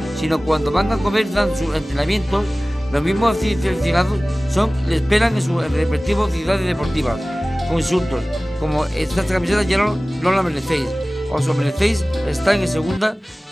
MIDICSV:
0, 0, Header, 1, 7, 480
1, 0, Start_track
1, 0, Tempo, 758342
1, 486, Time_signature, 4, 2, 24, 8
1, 8213, End_track
2, 0, Start_track
2, 0, Title_t, "String machine"
2, 0, Program_c, 0, 50
2, 0, Note_on_c, 0, 69, 80
2, 0, Note_on_c, 0, 79, 79
2, 0, Note_on_c, 0, 83, 77
2, 0, Note_on_c, 0, 88, 84
2, 460, Note_off_c, 0, 88, 0
2, 461, Note_off_c, 0, 83, 0
2, 479, Note_on_c, 0, 74, 82
2, 481, Note_on_c, 0, 86, 86
2, 2145, Note_off_c, 0, 74, 0
2, 2147, Note_off_c, 0, 86, 0
2, 2164, Note_on_c, 0, 88, 89
2, 2165, Note_on_c, 0, 83, 77
2, 4298, Note_off_c, 0, 79, 0
2, 4303, Note_off_c, 0, 88, 0
2, 4304, Note_off_c, 0, 83, 0
2, 4332, Note_on_c, 0, 72, 78
2, 4332, Note_on_c, 0, 81, 69
2, 4335, Note_on_c, 0, 88, 98
2, 5992, Note_off_c, 0, 72, 0
2, 5992, Note_off_c, 0, 81, 0
2, 6002, Note_on_c, 0, 79, 79
2, 6003, Note_on_c, 0, 83, 81
2, 8136, Note_off_c, 0, 69, 0
2, 8142, Note_off_c, 0, 83, 0
2, 8144, Note_off_c, 0, 88, 0
2, 8155, Note_on_c, 0, 74, 77
2, 8156, Note_on_c, 0, 72, 83
2, 8157, Note_on_c, 0, 86, 100
2, 8213, Note_off_c, 0, 72, 0
2, 8213, Note_off_c, 0, 74, 0
2, 8213, Note_off_c, 0, 79, 0
2, 8213, Note_off_c, 0, 86, 0
2, 8213, End_track
3, 0, Start_track
3, 0, Title_t, "Soft synth lead"
3, 0, Program_c, 1, 80
3, 0, Note_on_c, 1, 71, 91
3, 250, Note_on_c, 1, 69, 95
3, 260, Note_off_c, 1, 71, 0
3, 488, Note_off_c, 1, 69, 0
3, 494, Note_on_c, 1, 67, 104
3, 613, Note_off_c, 1, 67, 0
3, 627, Note_on_c, 1, 69, 99
3, 715, Note_off_c, 1, 69, 0
3, 873, Note_on_c, 1, 72, 92
3, 1089, Note_off_c, 1, 72, 0
3, 1945, Note_on_c, 1, 67, 90
3, 2066, Note_on_c, 1, 69, 83
3, 2075, Note_off_c, 1, 67, 0
3, 2300, Note_off_c, 1, 69, 0
3, 2304, Note_on_c, 1, 71, 88
3, 2412, Note_on_c, 1, 74, 109
3, 2421, Note_off_c, 1, 71, 0
3, 3129, Note_off_c, 1, 74, 0
3, 3613, Note_on_c, 1, 71, 85
3, 3744, Note_on_c, 1, 72, 100
3, 3754, Note_off_c, 1, 71, 0
3, 4100, Note_on_c, 1, 74, 92
3, 4109, Note_off_c, 1, 72, 0
3, 4232, Note_on_c, 1, 76, 96
3, 4242, Note_off_c, 1, 74, 0
3, 4573, Note_off_c, 1, 76, 0
3, 4578, Note_on_c, 1, 77, 91
3, 4706, Note_on_c, 1, 79, 94
3, 4716, Note_off_c, 1, 77, 0
3, 4813, Note_on_c, 1, 77, 108
3, 4823, Note_off_c, 1, 79, 0
3, 5049, Note_off_c, 1, 77, 0
3, 5054, Note_on_c, 1, 76, 86
3, 5194, Note_on_c, 1, 74, 87
3, 5203, Note_off_c, 1, 76, 0
3, 5295, Note_on_c, 1, 72, 78
3, 5305, Note_off_c, 1, 74, 0
3, 5530, Note_off_c, 1, 72, 0
3, 6746, Note_on_c, 1, 71, 101
3, 6875, Note_on_c, 1, 72, 86
3, 6884, Note_off_c, 1, 71, 0
3, 6981, Note_on_c, 1, 69, 89
3, 6990, Note_off_c, 1, 72, 0
3, 7213, Note_off_c, 1, 69, 0
3, 7224, Note_on_c, 1, 71, 93
3, 7348, Note_on_c, 1, 74, 88
3, 7357, Note_off_c, 1, 71, 0
3, 7458, Note_on_c, 1, 72, 98
3, 7468, Note_off_c, 1, 74, 0
3, 7823, Note_off_c, 1, 72, 0
3, 7831, Note_on_c, 1, 76, 99
3, 7936, Note_on_c, 1, 74, 102
3, 7946, Note_off_c, 1, 76, 0
3, 8170, Note_off_c, 1, 74, 0
3, 8177, Note_on_c, 1, 72, 94
3, 8213, Note_off_c, 1, 72, 0
3, 8213, End_track
4, 0, Start_track
4, 0, Title_t, "Reed electric piano"
4, 0, Program_c, 2, 4
4, 0, Control_c, 2, 64, 127
4, 0, Note_on_c, 2, 55, 44
4, 0, Note_on_c, 2, 59, 35
4, 6, Note_on_c, 2, 62, 39
4, 7, Note_on_c, 2, 67, 50
4, 460, Note_off_c, 2, 55, 0
4, 468, Note_on_c, 2, 55, 63
4, 476, Note_on_c, 2, 60, 51
4, 482, Note_off_c, 2, 59, 0
4, 482, Note_off_c, 2, 62, 0
4, 487, Note_off_c, 2, 67, 0
4, 490, Note_on_c, 2, 62, 57
4, 495, Control_c, 2, 64, 0
4, 498, Note_on_c, 2, 67, 70
4, 593, Control_c, 2, 64, 127
4, 2131, Note_off_c, 2, 55, 0
4, 2136, Note_off_c, 2, 60, 0
4, 2143, Note_off_c, 2, 62, 0
4, 2147, Note_off_c, 2, 67, 0
4, 2150, Note_on_c, 2, 60, 62
4, 2161, Note_on_c, 2, 62, 58
4, 2173, Note_on_c, 2, 64, 52
4, 2174, Control_c, 2, 64, 0
4, 2184, Note_on_c, 2, 67, 64
4, 2284, Control_c, 2, 64, 127
4, 4053, Note_off_c, 2, 60, 0
4, 4058, Note_off_c, 2, 62, 0
4, 4064, Note_off_c, 2, 64, 0
4, 4069, Note_off_c, 2, 67, 0
4, 4072, Note_on_c, 2, 59, 48
4, 4080, Note_on_c, 2, 62, 38
4, 4085, Note_on_c, 2, 64, 44
4, 4087, Note_on_c, 2, 67, 47
4, 4308, Note_on_c, 2, 57, 58
4, 4318, Note_on_c, 2, 60, 53
4, 4319, Note_off_c, 2, 59, 0
4, 4323, Note_off_c, 2, 62, 0
4, 4325, Note_off_c, 2, 64, 0
4, 4326, Note_off_c, 2, 67, 0
4, 4329, Note_on_c, 2, 52, 54
4, 4333, Control_c, 2, 64, 0
4, 4338, Note_on_c, 2, 67, 63
4, 4431, Control_c, 2, 64, 127
4, 5971, Note_off_c, 2, 57, 0
4, 5973, Note_off_c, 2, 60, 0
4, 5981, Note_off_c, 2, 52, 0
4, 5981, Note_on_c, 2, 60, 80
4, 5986, Note_off_c, 2, 67, 0
4, 5994, Note_on_c, 2, 62, 67
4, 6005, Note_on_c, 2, 64, 70
4, 6013, Control_c, 2, 64, 0
4, 6016, Note_on_c, 2, 67, 82
4, 6134, Control_c, 2, 64, 127
4, 7647, Note_off_c, 2, 60, 0
4, 7654, Note_off_c, 2, 62, 0
4, 7659, Note_off_c, 2, 64, 0
4, 7665, Note_off_c, 2, 67, 0
4, 7673, Note_on_c, 2, 59, 47
4, 7681, Note_on_c, 2, 62, 43
4, 7685, Note_on_c, 2, 64, 38
4, 7687, Note_on_c, 2, 67, 50
4, 8145, Note_on_c, 2, 55, 58
4, 8152, Note_on_c, 2, 60, 62
4, 8159, Note_off_c, 2, 59, 0
4, 8159, Note_off_c, 2, 62, 0
4, 8165, Note_off_c, 2, 64, 0
4, 8166, Note_off_c, 2, 67, 0
4, 8167, Note_on_c, 2, 62, 58
4, 8174, Control_c, 2, 64, 0
4, 8176, Note_on_c, 2, 67, 70
4, 8213, Note_off_c, 2, 55, 0
4, 8213, Note_off_c, 2, 60, 0
4, 8213, Note_off_c, 2, 62, 0
4, 8213, Note_off_c, 2, 67, 0
4, 8213, End_track
5, 0, Start_track
5, 0, Title_t, "Steel-string acoustic guitar"
5, 0, Program_c, 3, 25
5, 0, Note_on_c, 3, 55, 69
5, 3, Note_on_c, 3, 59, 68
5, 7, Note_on_c, 3, 64, 73
5, 474, Note_on_c, 3, 43, 67
5, 476, Note_off_c, 3, 55, 0
5, 478, Note_on_c, 3, 55, 78
5, 480, Note_off_c, 3, 59, 0
5, 482, Note_on_c, 3, 60, 83
5, 483, Note_off_c, 3, 64, 0
5, 486, Note_on_c, 3, 62, 83
5, 952, Note_off_c, 3, 43, 0
5, 960, Note_on_c, 3, 43, 52
5, 962, Note_off_c, 3, 55, 0
5, 965, Note_on_c, 3, 55, 56
5, 966, Note_off_c, 3, 62, 0
5, 970, Note_off_c, 3, 60, 0
5, 972, Note_on_c, 3, 60, 58
5, 973, Note_on_c, 3, 62, 55
5, 1430, Note_off_c, 3, 43, 0
5, 1438, Note_on_c, 3, 43, 63
5, 1439, Note_off_c, 3, 55, 0
5, 1441, Note_on_c, 3, 55, 73
5, 1443, Note_off_c, 3, 62, 0
5, 1444, Note_off_c, 3, 60, 0
5, 1446, Note_on_c, 3, 60, 66
5, 1450, Note_on_c, 3, 62, 83
5, 1911, Note_off_c, 3, 43, 0
5, 1919, Note_on_c, 3, 43, 65
5, 1921, Note_off_c, 3, 55, 0
5, 1923, Note_on_c, 3, 55, 77
5, 1925, Note_off_c, 3, 60, 0
5, 1926, Note_off_c, 3, 62, 0
5, 1927, Note_on_c, 3, 60, 68
5, 1933, Note_on_c, 3, 62, 78
5, 2151, Note_off_c, 3, 62, 0
5, 2153, Note_on_c, 3, 64, 70
5, 2155, Note_off_c, 3, 55, 0
5, 2155, Note_off_c, 3, 60, 0
5, 2157, Note_on_c, 3, 59, 58
5, 2162, Note_off_c, 3, 43, 0
5, 2162, Note_on_c, 3, 55, 58
5, 2163, Note_on_c, 3, 48, 47
5, 2868, Note_off_c, 3, 48, 0
5, 2874, Note_off_c, 3, 55, 0
5, 2876, Note_on_c, 3, 48, 52
5, 2882, Note_off_c, 3, 59, 0
5, 2882, Note_on_c, 3, 55, 56
5, 2887, Note_off_c, 3, 64, 0
5, 2888, Note_on_c, 3, 59, 59
5, 2889, Note_on_c, 3, 64, 61
5, 3346, Note_off_c, 3, 48, 0
5, 3351, Note_off_c, 3, 55, 0
5, 3354, Note_on_c, 3, 48, 60
5, 3355, Note_off_c, 3, 59, 0
5, 3358, Note_on_c, 3, 55, 69
5, 3362, Note_on_c, 3, 59, 63
5, 3367, Note_off_c, 3, 64, 0
5, 3369, Note_on_c, 3, 64, 67
5, 3839, Note_off_c, 3, 55, 0
5, 3840, Note_off_c, 3, 48, 0
5, 3844, Note_off_c, 3, 59, 0
5, 3847, Note_on_c, 3, 55, 70
5, 3851, Note_off_c, 3, 64, 0
5, 3854, Note_on_c, 3, 64, 66
5, 4318, Note_off_c, 3, 55, 0
5, 4320, Note_on_c, 3, 53, 79
5, 4322, Note_on_c, 3, 60, 79
5, 4323, Note_off_c, 3, 64, 0
5, 4326, Note_on_c, 3, 64, 75
5, 4329, Note_on_c, 3, 69, 90
5, 4795, Note_off_c, 3, 53, 0
5, 4803, Note_on_c, 3, 53, 53
5, 4805, Note_off_c, 3, 60, 0
5, 4807, Note_off_c, 3, 69, 0
5, 4807, Note_on_c, 3, 60, 57
5, 4813, Note_on_c, 3, 69, 59
5, 4822, Note_off_c, 3, 64, 0
5, 5270, Note_off_c, 3, 53, 0
5, 5277, Note_on_c, 3, 53, 60
5, 5282, Note_off_c, 3, 60, 0
5, 5284, Note_off_c, 3, 69, 0
5, 5284, Note_on_c, 3, 60, 60
5, 5290, Note_on_c, 3, 64, 64
5, 5292, Note_on_c, 3, 69, 66
5, 5747, Note_off_c, 3, 53, 0
5, 5754, Note_on_c, 3, 53, 73
5, 5758, Note_off_c, 3, 60, 0
5, 5761, Note_on_c, 3, 60, 74
5, 5762, Note_off_c, 3, 69, 0
5, 5764, Note_off_c, 3, 64, 0
5, 5766, Note_on_c, 3, 64, 78
5, 5769, Note_on_c, 3, 69, 85
5, 5987, Note_off_c, 3, 64, 0
5, 5994, Note_on_c, 3, 64, 72
5, 6000, Note_off_c, 3, 53, 0
5, 6001, Note_off_c, 3, 60, 0
5, 6003, Note_on_c, 3, 59, 68
5, 6007, Note_off_c, 3, 69, 0
5, 6012, Note_on_c, 3, 55, 64
5, 6016, Note_on_c, 3, 48, 58
5, 7193, Note_off_c, 3, 48, 0
5, 7199, Note_off_c, 3, 64, 0
5, 7201, Note_on_c, 3, 48, 64
5, 7203, Note_off_c, 3, 55, 0
5, 7204, Note_off_c, 3, 59, 0
5, 7205, Note_on_c, 3, 55, 69
5, 7215, Note_on_c, 3, 64, 64
5, 7681, Note_off_c, 3, 55, 0
5, 7683, Note_off_c, 3, 48, 0
5, 7684, Note_on_c, 3, 55, 74
5, 7685, Note_off_c, 3, 64, 0
5, 7690, Note_on_c, 3, 59, 73
5, 7693, Note_on_c, 3, 64, 83
5, 8156, Note_off_c, 3, 55, 0
5, 8157, Note_on_c, 3, 43, 83
5, 8159, Note_on_c, 3, 55, 84
5, 8161, Note_off_c, 3, 59, 0
5, 8163, Note_off_c, 3, 64, 0
5, 8163, Note_on_c, 3, 60, 89
5, 8165, Note_on_c, 3, 62, 92
5, 8213, Note_off_c, 3, 43, 0
5, 8213, Note_off_c, 3, 55, 0
5, 8213, Note_off_c, 3, 60, 0
5, 8213, Note_off_c, 3, 62, 0
5, 8213, End_track
6, 0, Start_track
6, 0, Title_t, "Analog synth bass"
6, 0, Program_c, 4, 38
6, 1, Note_on_c, 4, 36, 93
6, 195, Note_off_c, 4, 36, 0
6, 242, Note_on_c, 4, 35, 87
6, 436, Note_off_c, 4, 35, 0
6, 482, Note_on_c, 4, 31, 109
6, 676, Note_off_c, 4, 31, 0
6, 852, Note_on_c, 4, 31, 97
6, 1133, Note_off_c, 4, 31, 0
6, 1201, Note_on_c, 4, 35, 99
6, 1898, Note_off_c, 4, 35, 0
6, 1921, Note_on_c, 4, 35, 96
6, 2115, Note_off_c, 4, 35, 0
6, 2161, Note_on_c, 4, 36, 95
6, 2355, Note_off_c, 4, 36, 0
6, 2402, Note_on_c, 4, 36, 118
6, 3338, Note_off_c, 4, 36, 0
6, 3362, Note_on_c, 4, 48, 101
6, 3555, Note_off_c, 4, 48, 0
6, 3601, Note_on_c, 4, 38, 93
6, 3795, Note_off_c, 4, 38, 0
6, 3837, Note_on_c, 4, 36, 101
6, 4032, Note_off_c, 4, 36, 0
6, 4083, Note_on_c, 4, 35, 85
6, 4276, Note_off_c, 4, 35, 0
6, 4319, Note_on_c, 4, 29, 103
6, 4514, Note_off_c, 4, 29, 0
6, 4694, Note_on_c, 4, 29, 98
6, 4974, Note_off_c, 4, 29, 0
6, 5047, Note_on_c, 4, 33, 79
6, 5741, Note_off_c, 4, 33, 0
6, 5764, Note_on_c, 4, 33, 103
6, 5956, Note_off_c, 4, 33, 0
6, 6003, Note_on_c, 4, 36, 96
6, 6196, Note_off_c, 4, 36, 0
6, 6241, Note_on_c, 4, 36, 99
6, 7177, Note_off_c, 4, 36, 0
6, 7206, Note_on_c, 4, 48, 94
6, 7397, Note_off_c, 4, 48, 0
6, 7451, Note_on_c, 4, 38, 100
6, 7689, Note_on_c, 4, 36, 85
6, 7698, Note_off_c, 4, 38, 0
6, 7879, Note_off_c, 4, 36, 0
6, 7928, Note_on_c, 4, 35, 84
6, 8119, Note_off_c, 4, 35, 0
6, 8167, Note_on_c, 4, 31, 114
6, 8213, Note_off_c, 4, 31, 0
6, 8213, End_track
7, 0, Start_track
7, 0, Title_t, "Drums"
7, 4323, Note_on_c, 9, 54, 47
7, 4386, Note_off_c, 9, 54, 0
7, 4567, Note_on_c, 9, 54, 46
7, 4631, Note_off_c, 9, 54, 0
7, 4804, Note_on_c, 9, 54, 66
7, 4868, Note_off_c, 9, 54, 0
7, 5043, Note_on_c, 9, 54, 42
7, 5107, Note_off_c, 9, 54, 0
7, 5168, Note_on_c, 9, 54, 25
7, 5231, Note_off_c, 9, 54, 0
7, 5272, Note_on_c, 9, 54, 55
7, 5336, Note_off_c, 9, 54, 0
7, 5517, Note_on_c, 9, 54, 39
7, 5580, Note_off_c, 9, 54, 0
7, 5651, Note_on_c, 9, 54, 28
7, 5715, Note_off_c, 9, 54, 0
7, 5760, Note_on_c, 9, 54, 72
7, 5823, Note_off_c, 9, 54, 0
7, 6000, Note_on_c, 9, 54, 47
7, 6064, Note_off_c, 9, 54, 0
7, 6246, Note_on_c, 9, 54, 49
7, 6309, Note_off_c, 9, 54, 0
7, 6378, Note_on_c, 9, 54, 28
7, 6442, Note_off_c, 9, 54, 0
7, 6482, Note_on_c, 9, 54, 51
7, 6546, Note_off_c, 9, 54, 0
7, 6619, Note_on_c, 9, 54, 27
7, 6682, Note_off_c, 9, 54, 0
7, 6723, Note_on_c, 9, 54, 59
7, 6786, Note_off_c, 9, 54, 0
7, 6966, Note_on_c, 9, 54, 42
7, 7029, Note_off_c, 9, 54, 0
7, 7199, Note_on_c, 9, 54, 62
7, 7263, Note_off_c, 9, 54, 0
7, 7446, Note_on_c, 9, 54, 39
7, 7510, Note_off_c, 9, 54, 0
7, 7576, Note_on_c, 9, 54, 28
7, 7639, Note_off_c, 9, 54, 0
7, 7681, Note_on_c, 9, 54, 77
7, 7744, Note_off_c, 9, 54, 0
7, 7917, Note_on_c, 9, 54, 51
7, 7980, Note_off_c, 9, 54, 0
7, 8159, Note_on_c, 9, 54, 50
7, 8213, Note_off_c, 9, 54, 0
7, 8213, End_track
0, 0, End_of_file